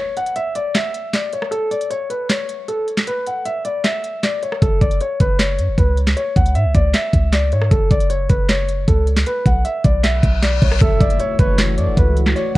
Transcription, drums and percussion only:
0.17 closed hi-hat
0.26 closed hi-hat
0.36 closed hi-hat
0.55 closed hi-hat
0.75 snare, clap, closed hi-hat
0.94 closed hi-hat
1.13 snare, clap, closed hi-hat
1.33 closed hi-hat
1.42 cross-stick
1.52 closed hi-hat
1.72 closed hi-hat
1.81 closed hi-hat
1.91 closed hi-hat
2.10 closed hi-hat
2.30 snare, clap, closed hi-hat
2.49 closed hi-hat
2.68 closed hi-hat
2.88 closed hi-hat
2.97 snare, clap
3.07 closed hi-hat
3.26 closed hi-hat
3.46 closed hi-hat
3.65 closed hi-hat
3.84 snare, clap, closed hi-hat
4.04 closed hi-hat
4.23 snare, clap, closed hi-hat
4.42 closed hi-hat
4.52 cross-stick
4.62 kick, closed hi-hat
4.81 kick, closed hi-hat
4.91 closed hi-hat
5.00 closed hi-hat
5.20 kick, closed hi-hat
5.39 snare, clap, closed hi-hat
5.59 closed hi-hat
5.78 kick, closed hi-hat
5.97 closed hi-hat
6.07 snare, clap
6.17 closed hi-hat
6.36 kick, closed hi-hat
6.46 closed hi-hat
6.55 closed hi-hat
6.75 kick, closed hi-hat
6.94 snare, clap, closed hi-hat
7.13 kick, closed hi-hat
7.33 snare, clap, closed hi-hat
7.52 closed hi-hat
7.62 cross-stick
7.71 kick, closed hi-hat
7.91 kick, closed hi-hat
8.00 closed hi-hat
8.10 closed hi-hat
8.29 kick, closed hi-hat
8.49 snare, clap, closed hi-hat
8.68 closed hi-hat
8.88 kick, closed hi-hat
9.07 closed hi-hat
9.17 snare, clap
9.26 closed hi-hat
9.46 kick, closed hi-hat
9.65 closed hi-hat
9.84 kick, closed hi-hat
10.04 snare, clap, closed hi-hat
10.23 kick, closed hi-hat
10.43 snare, clap, closed hi-hat
10.62 kick, closed hi-hat
10.72 cross-stick
10.81 kick, closed hi-hat
11.01 kick, closed hi-hat
11.10 closed hi-hat
11.20 closed hi-hat
11.39 kick, closed hi-hat
11.59 snare, clap, closed hi-hat
11.78 closed hi-hat
11.97 kick, closed hi-hat
12.17 closed hi-hat
12.26 snare, clap
12.36 closed hi-hat

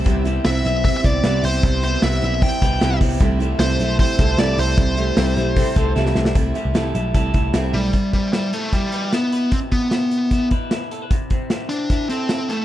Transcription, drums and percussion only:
0.06 kick, hi-hat pedal, open hi-hat
0.25 snare, hi-hat pedal, open hi-hat
0.45 snare, hi-hat pedal, open hi-hat
0.65 hi-hat pedal, open hi-hat
0.85 kick, hi-hat pedal, open hi-hat
1.04 kick, hi-hat pedal, open hi-hat
1.24 snare, hi-hat pedal, open hi-hat
1.44 hi-hat pedal, open hi-hat
1.63 kick, hi-hat pedal, open hi-hat
1.83 snare, hi-hat pedal, open hi-hat
2.02 snare, hi-hat pedal, open hi-hat
2.22 hi-hat pedal, open hi-hat
2.42 kick, hi-hat pedal, open hi-hat
2.62 kick, hi-hat pedal, open hi-hat
2.81 snare, hi-hat pedal, open hi-hat
3.01 kick, hi-hat pedal, open hi-hat
3.20 kick, hi-hat pedal, open hi-hat
3.40 hi-hat pedal, open hi-hat
3.60 snare, hi-hat pedal, open hi-hat
3.80 hi-hat pedal, open hi-hat
3.99 kick, hi-hat pedal, open hi-hat
4.18 kick, hi-hat pedal, open hi-hat
4.38 snare, hi-hat pedal, open hi-hat
4.58 hi-hat pedal, open hi-hat
4.78 kick, hi-hat pedal, open hi-hat
4.97 hi-hat pedal, open hi-hat
5.17 snare, hi-hat pedal, open hi-hat
5.37 hi-hat pedal, open hi-hat
5.57 kick, hi-hat pedal, open hi-hat
5.76 kick, hi-hat pedal, open hi-hat
5.96 snare
6.06 snare
6.15 snare
6.25 snare
6.35 kick, closed hi-hat
6.55 closed hi-hat
6.75 snare, closed hi-hat
6.95 closed hi-hat
7.15 kick, closed hi-hat
7.34 kick, closed hi-hat
7.54 snare, closed hi-hat
7.74 open hi-hat
7.93 kick, closed hi-hat
8.13 kick, snare, closed hi-hat
8.33 snare, closed hi-hat
8.53 closed hi-hat
8.73 kick, closed hi-hat
8.92 closed hi-hat
9.13 snare, closed hi-hat
9.32 closed hi-hat
9.52 kick, closed hi-hat
9.72 kick, snare, closed hi-hat
9.91 snare, closed hi-hat
10.11 closed hi-hat
10.31 kick, closed hi-hat
10.51 kick, closed hi-hat
10.71 snare, closed hi-hat
10.91 closed hi-hat
11.11 kick, closed hi-hat
11.30 kick, closed hi-hat
11.50 snare, closed hi-hat
11.70 closed hi-hat
11.90 kick, closed hi-hat
12.10 closed hi-hat
12.29 snare, closed hi-hat
12.50 closed hi-hat

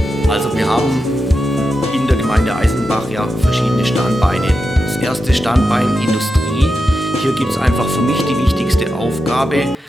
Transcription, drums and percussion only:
0.11 shaker
0.24 kick, shaker
0.38 snare, shaker
0.51 shaker
0.64 shaker
0.77 snare, shaker
0.91 shaker
1.04 shaker
1.17 shaker
1.30 kick, shaker
1.44 shaker
1.57 shaker
1.71 shaker
1.83 snare, shaker
1.97 shaker
2.10 kick, shaker
2.23 shaker
2.36 kick, shaker
2.50 shaker
2.63 kick, shaker
2.77 shaker
2.90 snare, shaker
3.03 shaker
3.29 shaker
3.43 kick, shaker
3.57 shaker
3.83 shaker
3.96 snare, shaker
4.10 shaker
4.23 kick
4.35 shaker
4.49 kick, shaker
4.63 shaker
4.76 kick
4.89 shaker
5.03 snare, shaker
5.16 shaker
5.29 kick, shaker
5.42 shaker
5.56 kick, shaker
5.69 shaker
5.96 shaker
6.08 snare, shaker
6.22 shaker
6.36 kick
6.48 shaker
6.61 kick, shaker
6.74 snare, shaker
6.88 kick
7.01 shaker
7.14 snare, shaker
7.27 shaker
7.40 shaker
7.53 shaker
7.67 kick, shaker
7.80 shaker
7.94 shaker
8.08 shaker
8.19 snare, shaker
8.34 shaker
8.47 kick
8.59 shaker
8.72 kick, shaker
8.87 shaker
9.13 shaker
9.27 snare, shaker
9.39 shaker
9.66 shaker

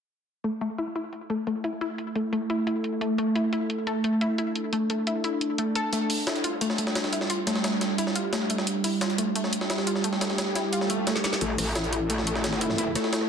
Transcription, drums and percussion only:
0.44 closed hi-hat
0.61 closed hi-hat
0.78 closed hi-hat
0.95 closed hi-hat
1.13 closed hi-hat
1.30 closed hi-hat
1.47 closed hi-hat
1.64 closed hi-hat
1.81 closed hi-hat
1.98 closed hi-hat
2.16 closed hi-hat
2.33 closed hi-hat
2.50 closed hi-hat
2.67 closed hi-hat
2.84 closed hi-hat
3.01 closed hi-hat
3.18 closed hi-hat
3.36 closed hi-hat
3.53 closed hi-hat
3.70 closed hi-hat
3.87 closed hi-hat
4.04 closed hi-hat
4.21 closed hi-hat
4.38 closed hi-hat
4.56 closed hi-hat
4.73 closed hi-hat
4.90 closed hi-hat
5.07 closed hi-hat
5.24 closed hi-hat
5.41 closed hi-hat
5.58 closed hi-hat
5.75 closed hi-hat
5.93 closed hi-hat
6.10 closed hi-hat, open hi-hat
6.27 snare, closed hi-hat
6.36 closed hi-hat
6.44 closed hi-hat
6.61 closed hi-hat
6.70 snare
6.78 closed hi-hat
6.87 snare
6.95 snare, closed hi-hat
7.04 snare
7.13 closed hi-hat
7.21 snare
7.30 closed hi-hat
7.47 snare, closed hi-hat
7.56 snare
7.64 snare, closed hi-hat
7.81 snare, closed hi-hat
7.98 closed hi-hat
8.07 snare
8.15 closed hi-hat
8.33 snare, closed hi-hat
8.50 closed hi-hat
8.58 snare
8.67 closed hi-hat
8.84 closed hi-hat, open hi-hat
9.01 snare, closed hi-hat
9.10 closed hi-hat
9.18 closed hi-hat
9.36 closed hi-hat
9.44 snare
9.53 closed hi-hat
9.61 snare
9.70 snare, closed hi-hat
9.78 snare
9.87 closed hi-hat
9.96 snare
10.04 closed hi-hat
10.13 snare
10.21 snare, closed hi-hat
10.30 snare
10.38 snare, closed hi-hat
10.55 snare, closed hi-hat
10.73 closed hi-hat
10.81 snare
10.90 closed hi-hat
11.07 snare, closed hi-hat
11.16 snare
11.24 snare, closed hi-hat
11.33 snare
11.41 closed hi-hat
11.58 cross-stick, closed hi-hat, open hi-hat
11.76 snare, closed hi-hat
11.84 closed hi-hat
11.93 closed hi-hat
12.10 closed hi-hat
12.18 snare
12.27 closed hi-hat
12.36 snare
12.44 snare, closed hi-hat
12.53 snare
12.61 closed hi-hat
12.70 snare
12.78 closed hi-hat
12.95 cross-stick, snare, closed hi-hat
13.04 snare
13.13 snare, closed hi-hat
13.21 cross-stick

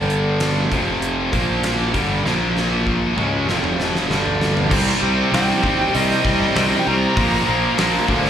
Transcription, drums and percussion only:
0.10 closed hi-hat
0.40 snare, closed hi-hat
0.72 kick, closed hi-hat
1.02 closed hi-hat
1.33 kick, closed hi-hat
1.63 snare, closed hi-hat
1.94 kick, snare, closed hi-hat
2.26 snare
2.57 snare
2.87 kick
3.18 mid tom
3.49 snare
3.64 mid tom
3.80 snare
3.95 snare
4.11 snare
4.26 floor tom
4.41 snare
4.57 floor tom
4.71 kick, crash
5.34 snare, open hi-hat
5.63 kick
5.95 open hi-hat
6.11 snare
6.25 kick
6.56 snare, open hi-hat
7.17 kick, open hi-hat
7.78 snare, open hi-hat
8.08 kick
8.24 snare

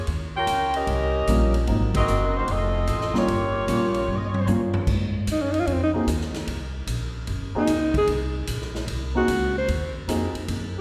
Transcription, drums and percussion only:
0.07 ride
0.47 hi-hat pedal, ride
0.74 ride
0.87 ride
1.27 hi-hat pedal, ride
1.54 ride
1.67 ride
1.94 kick, ride
2.08 hi-hat pedal
2.48 ride
2.87 hi-hat pedal, ride
3.01 snare
3.15 snare
3.28 ride
3.68 hi-hat pedal, ride
3.94 ride
4.08 high tom
4.34 high tom
4.47 floor tom, hi-hat pedal
4.74 floor tom
4.87 kick, crash
5.27 hi-hat pedal, ride
5.54 ride
5.67 ride
6.08 hi-hat pedal, ride
6.21 snare
6.34 snare, ride
6.47 ride
6.87 hi-hat pedal, ride
7.27 ride
7.67 hi-hat pedal, ride
7.94 kick, ride
8.07 ride
8.47 hi-hat pedal, ride
8.61 snare
8.75 snare
8.88 ride
9.28 hi-hat pedal, ride
9.68 ride
10.09 hi-hat pedal, ride
10.35 ride
10.48 ride

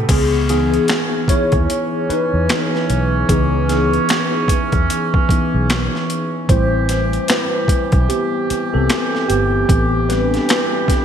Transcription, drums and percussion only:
0.09 kick, closed hi-hat, crash
0.49 snare, closed hi-hat
0.74 closed hi-hat
0.88 finger snap, snare, closed hi-hat
1.28 kick, closed hi-hat
1.52 kick, closed hi-hat
1.70 closed hi-hat
2.10 closed hi-hat
2.49 finger snap, snare, closed hi-hat
2.75 snare
2.90 closed hi-hat
3.29 kick, closed hi-hat
3.69 snare, closed hi-hat
3.93 closed hi-hat
4.09 finger snap, snare, closed hi-hat
4.48 kick, closed hi-hat
4.72 kick, closed hi-hat
4.90 closed hi-hat
5.14 kick
5.29 kick, closed hi-hat
5.70 finger snap, snare, closed hi-hat
5.95 snare
6.10 closed hi-hat
6.49 kick, closed hi-hat
6.89 snare, closed hi-hat
7.13 closed hi-hat
7.28 finger snap, snare, closed hi-hat
7.68 kick, closed hi-hat
7.92 kick, closed hi-hat
8.10 closed hi-hat
8.50 closed hi-hat
8.89 finger snap, snare, closed hi-hat
9.15 snare
9.30 closed hi-hat
9.69 kick, closed hi-hat
10.10 snare, closed hi-hat
10.34 snare, closed hi-hat
10.49 finger snap, snare, closed hi-hat
10.88 kick, snare, closed hi-hat

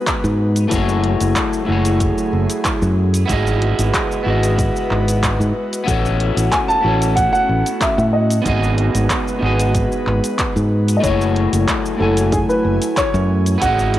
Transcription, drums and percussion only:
0.07 kick, clap, closed hi-hat, shaker
0.24 shaker
0.56 closed hi-hat, shaker
0.71 kick, closed hi-hat, shaker
0.89 shaker
1.04 closed hi-hat
1.20 closed hi-hat, shaker
1.36 kick, clap, closed hi-hat, shaker
1.53 shaker
1.85 closed hi-hat, shaker
2.00 kick, closed hi-hat, shaker
2.18 shaker
2.50 closed hi-hat, shaker
2.65 kick, clap, closed hi-hat, shaker
2.82 shaker
3.14 closed hi-hat, shaker
3.29 kick, closed hi-hat, shaker
3.47 shaker
3.62 closed hi-hat
3.79 closed hi-hat, shaker
3.94 kick, clap, closed hi-hat, shaker
4.12 shaker
4.43 closed hi-hat, shaker
4.58 kick, closed hi-hat, shaker
4.76 shaker
4.91 clap
5.08 closed hi-hat, shaker
5.23 kick, clap, closed hi-hat, shaker
5.41 shaker
5.73 closed hi-hat, shaker
5.88 kick, closed hi-hat, shaker
6.06 shaker
6.20 closed hi-hat
6.37 closed hi-hat, shaker
6.52 kick, clap, closed hi-hat, shaker
6.70 shaker
7.02 closed hi-hat, shaker
7.17 kick, closed hi-hat, shaker
7.35 shaker
7.66 closed hi-hat, shaker
7.81 kick, clap, closed hi-hat, shaker
7.99 shaker
8.30 closed hi-hat, shaker
8.46 kick, closed hi-hat, shaker
8.63 shaker
8.78 closed hi-hat
8.95 closed hi-hat, shaker
9.10 kick, clap, closed hi-hat, shaker
9.28 shaker
9.60 closed hi-hat, shaker
9.74 kick, closed hi-hat, shaker
9.92 shaker
10.07 clap
10.24 closed hi-hat, shaker
10.39 kick, clap, closed hi-hat, shaker
10.57 shaker
10.88 closed hi-hat, shaker
11.03 kick, closed hi-hat, shaker
11.21 shaker
11.36 closed hi-hat
11.53 closed hi-hat, shaker
11.68 kick, clap, closed hi-hat, shaker
11.86 shaker
12.17 closed hi-hat, shaker
12.32 kick, closed hi-hat, shaker
12.50 shaker
12.82 closed hi-hat, shaker
12.97 kick, clap, closed hi-hat, shaker
13.15 shaker
13.46 closed hi-hat, shaker
13.62 kick, closed hi-hat, shaker
13.79 shaker
13.94 closed hi-hat

